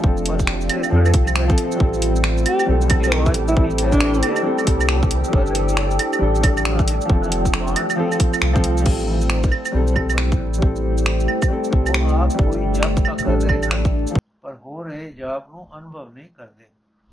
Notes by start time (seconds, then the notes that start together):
Already playing: A3 D4 G4 D5 G5
0.00 F1 F3 C4, kick
0.07 A4
0.12 C4
0.17 F5, shaker
0.26 open hi-hat
0.39 kick, shaker
0.47 finger snap
0.55 F4
0.61 C5, shaker
0.69 open hi-hat, claves
0.83 claves, shaker
0.90 F2 F3 C4 A4
1.05 claves, shaker
1.14 C2, kick, open hi-hat
1.27 claves, shaker
1.36 finger snap
1.47 F3 C4, kick, shaker
1.51 A4
1.58 open hi-hat
1.72 shaker
1.76 G3 C4
1.80 A1 A4, kick
1.94 shaker
2.02 open hi-hat
2.16 E4, shaker
2.24 G4, finger snap
2.38 shaker
2.46 G4 G5, open hi-hat, claves
2.59 claves, shaker
2.66 B1 G3 C4 A4
2.81 shaker
2.88 G3 C4, kick, open hi-hat, claves
2.92 A4
3.04 claves, shaker
3.12 finger snap
3.26 kick, shaker
3.34 A1, open hi-hat
3.48 E4, shaker
3.52 G3 C4
3.57 A1 E4 A4, kick
3.70 shaker
3.78 open hi-hat
3.92 D4, kick, shaker
4.00 finger snap
4.14 shaker
4.23 open hi-hat, claves
4.36 claves, shaker
4.42 G3 C4
4.47 A4
4.58 claves, shaker
4.65 C2 G3 C4 A4, kick, open hi-hat
4.81 claves, shaker
4.89 finger snap
5.03 kick, shaker
5.11 open hi-hat
5.24 shaker
5.28 G3
5.33 G1 A3 D4, kick
5.37 A4
5.46 shaker
5.55 D4, open hi-hat
5.69 shaker
5.77 finger snap
5.91 shaker
5.99 open hi-hat, claves
6.13 D5, claves, shaker
6.19 A1 G3 D4
6.23 A4
6.35 shaker
6.41 G3 D4 A4, kick, open hi-hat, claves
6.57 claves, shaker
6.65 finger snap
6.79 kick, shaker
6.88 open hi-hat
7.01 F3, shaker
7.09 F1 C4 A4, kick
7.23 shaker
7.32 C5, open hi-hat
7.43 C4, kick, shaker
7.54 finger snap
7.67 F4, shaker
7.76 open hi-hat, claves
7.90 F5, claves, shaker
7.96 F3 C4 A4
8.12 claves, shaker
8.20 kick, open hi-hat
8.33 claves, shaker
8.42 C2, finger snap
8.53 F3 C4, kick, shaker
8.57 A4
8.64 open hi-hat
8.78 shaker
8.82 A1 G3, crash
8.86 C4 A4, kick
8.99 E4, shaker
9.21 shaker
9.30 finger snap
9.42 G4, kick, shaker
9.52 claves
9.65 claves, shaker
9.72 B1 G3 C4
9.76 A4
9.87 shaker
9.94 G3 C4, kick, claves
9.98 A4
10.10 G5, claves, shaker
10.18 finger snap
10.32 kick, shaker
10.40 A1
10.54 shaker
10.58 A1 G3
10.62 C4 A4, kick
10.76 shaker
10.98 shaker
11.06 finger snap
11.20 shaker
11.28 claves
11.42 kick, claves, shaker
11.48 G3 C4
11.52 A4
11.64 shaker
11.71 C2 G3 C4 A4, kick
11.86 claves, shaker
11.94 finger snap
12.08 shaker
12.30 shaker
12.35 G3
12.39 G1 D4, kick
12.43 A4
12.52 shaker
12.57 D4
12.74 shaker
12.83 finger snap
12.97 kick, shaker
13.05 claves
13.18 D5, claves, shaker
13.25 A1 G3 D4
13.29 A4
13.40 shaker
13.47 G3 D4 A4, kick, claves
13.63 claves, shaker
13.71 finger snap
13.85 kick, shaker
14.07 F3, shaker
14.15 F1 C4, kick